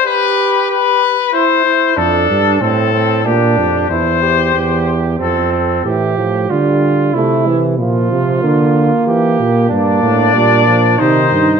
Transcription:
<<
  \new Staff \with { instrumentName = "Trumpet" } { \time 3/4 \key f \major \tempo 4 = 93 b'4 b'4 c''4 | a'4 a'4 g'4 | c''4. r8 a'8 a'8 | r2. |
r2. | \key g \minor d''2 c''4 | }
  \new Staff \with { instrumentName = "Flugelhorn" } { \time 3/4 \key f \major g'4. r8 e'8 e'8 | d'4 c'8 c'8 d'4 | e'8 g'4. c'4 | g'4 f'4 e'4 |
f'2 g'4 | \key g \minor d'2 ees'4 | }
  \new Staff \with { instrumentName = "Trombone" } { \clef bass \time 3/4 \key f \major r2. | r2. | r2. | e8 f8 g4 a8 e8 |
f4 bes2 | \key g \minor bes4 g8 f8 ees4 | }
  \new Staff \with { instrumentName = "Bass trombone" } { \clef bass \time 3/4 \key f \major r2. | f,8 g,8 a,4 bes,8 f,8 | e,4 e,4 f,4 | a,8 a,8 d4 c4 |
bes,8 c8 d4 e8 bes,8 | \key g \minor g,8 a,8 bes,4 c8 g,8 | }
>>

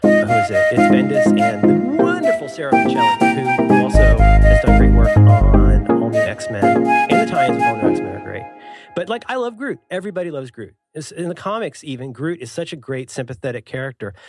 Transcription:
<<
  \new Staff \with { instrumentName = "Flute" } { \time 4/4 \key f \minor \tempo 4 = 123 ees''8 f''8 ees''8 f''16 r8 ees''16 r16 f''16 r4 | r8 e''16 r8. g''16 r16 bes''8 g''16 r16 g''16 r16 aes''16 r16 | ees''8 f''8 ees''8 f''16 r8 ees''16 r16 f''16 r4 | r8 ees''16 r8. f''16 r16 aes''8 f''16 r16 f''16 r16 aes''16 r16 |
r1 | r1 | }
  \new Staff \with { instrumentName = "Synth pluck" } { \time 4/4 \key f \minor <aes c' ees' f'>4 r8 <aes c' ees' f'>16 <aes c' ees' f'>8 r16 <aes c' ees' f'>8 r16 <aes c' ees' f'>8 r16 | <bes c' e' g'>4 r8 <bes c' e' g'>16 <bes c' e' g'>8 r16 <bes c' e' g'>8 r16 <bes c' e' g'>16 <aes c' ees' g'>8~ | <aes c' ees' g'>4 r8 <aes c' ees' bes'>16 <aes c' ees' g'>8 r16 <aes c' ees' aes'>8 r16 <aes c' ees' g'>8 r16 | <bes des' f' aes'>4 r8 <bes des' f' aes'>16 <bes des' f' aes'>8 r16 <bes des' f' aes'>8 r16 <bes des' f' aes'>8 r16 |
<c' ees' f' aes'>1~ | <c' ees' f' aes'>1 | }
  \new Staff \with { instrumentName = "Analog synth bass" } { \clef bass \time 4/4 \key f \minor r1 | r1 | aes,,8 aes,,4 aes,,4 aes,8 g,,4 | r1 |
r1 | r1 | }
>>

